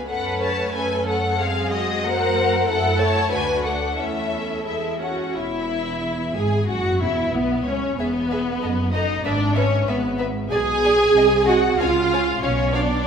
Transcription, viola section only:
0.08 1.35 A3 soft
0.08 0.70 C#4 soft
0.74 1.38 C#4 soft
1.40 2.03 G#3 soft
1.40 2.04 C4 soft
2.04 2.67 F#3 medium
2.04 2.68 A#3 medium
2.67 3.28 A3 medium
2.67 3.27 E4 medium
3.31 3.97 A3 medium
3.31 3.97 D4 medium
3.99 4.66 A3 soft
3.99 4.67 C#4 soft
4.66 4.99 G#3 soft
4.66 4.99 E4 medium
5.00 5.35 C#4 soft
5.00 5.34 F#4 soft
5.34 6.35 E4 medium
6.35 6.68 G#4 medium
6.68 7.00 F#4 medium
7.00 7.33 E4 medium
7.33 7.66 B3 medium
7.67 7.98 C#4 medium
7.99 8.91 B3 medium
8.93 9.24 D#4 medium
9.25 9.56 D4 medium
9.56 9.87 C#4 medium
9.89 10.20 B3 medium
10.51 11.44 G#4 loud
11.47 11.79 F#4 medium
11.79 12.43 F4 medium
12.43 12.74 C#4 medium
12.75 13.06 D4 medium

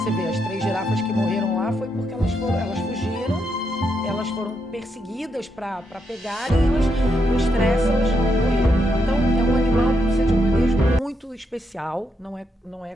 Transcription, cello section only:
0.07 0.15 A2 medium
0.34 0.42 A2 soft
0.61 0.69 A2 soft
0.88 0.96 A2 soft
1.15 1.23 A2 soft
1.68 1.76 A2 soft
1.95 2.03 A2 soft
2.21 2.29 F2 medium
2.48 2.56 F2 soft
2.75 2.83 F2 soft
3.02 3.10 F2 soft
3.28 3.36 F2 soft
3.82 3.90 F2 soft
4.08 4.16 F2 soft
6.50 6.75 B3 soft
6.77 7.03 C4 soft
7.03 7.57 B3 soft
7.57 7.83 G3 soft
7.84 8.11 A3 soft
8.11 8.64 B3 soft
8.65 8.91 G3 soft
8.91 9.18 A3 soft
9.18 9.72 B3 soft
9.72 10.25 A3 soft
10.25 10.51 G3 soft
10.51 10.78 B3 soft
10.78 10.99 C4 medium

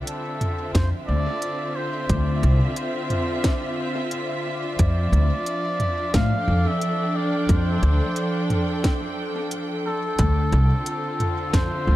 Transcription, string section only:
0.00 4.79 D3 medium
0.00 6.96 C4 medium
0.00 1.46 D4 medium
0.00 6.26 F4 medium
0.00 0.71 A4 medium
0.00 6.39 E5 medium
0.00 0.71 G5 medium
4.79 10.19 F3 medium
5.13 11.11 D4 medium
6.37 11.96 A4 medium
6.41 11.96 G5 medium
10.19 11.96 D3 medium
10.55 11.96 C4 medium
10.81 11.96 F4 loud
11.71 11.96 E5 medium

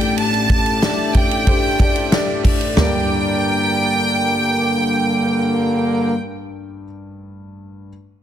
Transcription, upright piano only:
0.00 2.41 A1 medium
0.00 2.41 A2 medium
0.00 0.63 D4 medium
0.00 0.63 G4 medium
0.00 0.63 A4 medium
0.00 0.63 D5 medium
0.82 1.29 D4 medium
0.82 1.29 G4 medium
0.82 1.29 A4 medium
0.82 1.29 D5 medium
1.47 1.70 D4 medium
1.47 1.71 G4 medium
1.47 1.71 A4 medium
1.47 1.71 C5 medium
1.79 2.03 D4 medium
1.79 2.03 G4 medium
1.79 2.03 A4 medium
1.79 2.04 D5 medium
2.12 2.59 D4 medium
2.12 2.59 G4 medium
2.12 2.59 A4 medium
2.12 2.59 D5 loud
2.75 6.84 G2 medium
2.75 6.83 D4 medium
2.75 6.84 G4 medium
2.75 6.84 A#4 medium
2.80 6.85 D5 medium

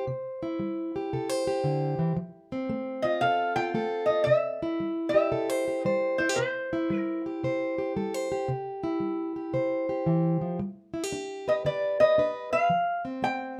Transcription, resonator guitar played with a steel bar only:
3.02 3.22 D#5 medium
3.21 3.55 F5 loud
3.56 4.05 G5 loud
4.06 4.23 D#5 medium
4.24 5.08 E5 loud
5.09 5.87 E5 medium
5.87 6.20 D5 medium
6.18 6.35 C5 medium
6.36 6.98 C5 medium
6.98 7.20 A#4 medium
11.49 11.54 D#5 medium
11.66 11.98 D5 medium
12.00 12.54 D#5 medium
12.53 13.01 F5 medium
13.24 13.59 G5 loud

